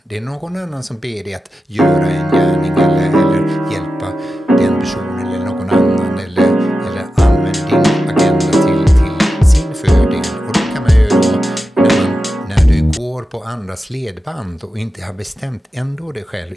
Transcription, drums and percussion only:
7.18 kick loud
7.18 closed hi-hat loud
7.54 closed hi-hat medium
7.84 snare loud
7.84 clap medium
7.84 closed hi-hat medium
8.19 closed hi-hat medium
8.40 closed hi-hat medium
8.53 closed hi-hat medium
8.87 kick medium
8.87 closed hi-hat medium
9.20 snare loud
9.20 clap medium
9.20 closed hi-hat medium
9.42 kick loud
9.55 closed hi-hat medium
9.88 kick loud
9.88 closed hi-hat loud
10.24 closed hi-hat medium
10.54 snare loud
10.54 clap medium
10.54 closed hi-hat medium
10.88 kick medium
10.88 closed hi-hat medium
11.10 closed hi-hat medium
11.23 closed hi-hat medium
11.43 closed hi-hat soft
11.57 closed hi-hat medium
11.90 snare loud
11.90 clap medium
11.90 closed hi-hat medium
12.24 closed hi-hat medium
12.57 kick loud
12.57 closed hi-hat loud
12.93 closed hi-hat medium

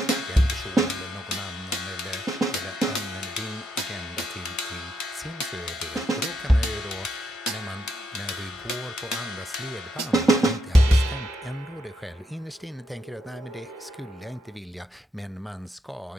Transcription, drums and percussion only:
0.09 snare soft
0.09 hi-hat pedal medium
0.09 ride medium
0.36 kick medium
0.36 ride soft
0.49 ride medium
0.77 snare medium
0.90 ride medium
1.31 hi-hat pedal medium
1.31 ride medium
1.72 hi-hat pedal soft
1.72 ride medium
1.99 ride soft
2.13 ride medium
2.27 snare soft
2.41 snare soft
2.54 hi-hat pedal soft
2.54 ride medium
2.81 snare soft
2.81 ride soft
2.95 hi-hat pedal medium
2.95 ride medium
3.23 ride soft
3.36 ride medium
3.77 hi-hat pedal medium
3.77 ride medium
4.18 hi-hat pedal medium
4.18 ride medium
4.45 ride soft
4.58 ride medium
5.00 ride medium
5.40 hi-hat pedal medium
5.40 ride medium
5.68 ride soft
5.81 ride medium
5.96 snare soft
6.09 snare soft
6.22 hi-hat pedal soft
6.22 ride medium
6.50 kick medium
6.63 hi-hat pedal medium
6.63 ride medium
6.91 ride soft
7.05 ride medium
7.46 hi-hat pedal medium
7.46 ride medium
7.87 ride medium
8.15 ride soft
8.29 ride medium
8.69 hi-hat pedal soft
8.69 ride medium
8.98 ride soft
9.11 hi-hat pedal medium
9.11 ride medium
9.54 ride medium
9.98 hi-hat pedal medium
10.13 snare medium
10.28 snare medium
10.43 snare medium
10.75 kick medium
10.75 crash medium
10.91 kick medium
10.91 crash medium
11.23 cymbal swell soft

